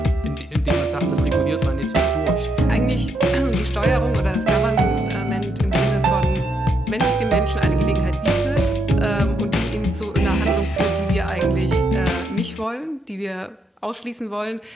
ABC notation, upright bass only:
X:1
M:4/4
L:1/16
Q:"Swing 16ths" 1/4=95
K:Am
V:1 name="Upright bass" clef=bass
D,,3 z E,,4 F,,3 z D,,2 B,,,2 | _B,,,3 z C,,4 _D,,3 z C,,2 A,,,2- | A,,,3 z C,,4 B,,,3 z A,,,2 ^C,,2 | C,,3 z G,,,4 A,,,3 z _B,,,2 _E,,2 |
[K:Cmix] D,,4 E,,4 C,,4 _E,,4 |]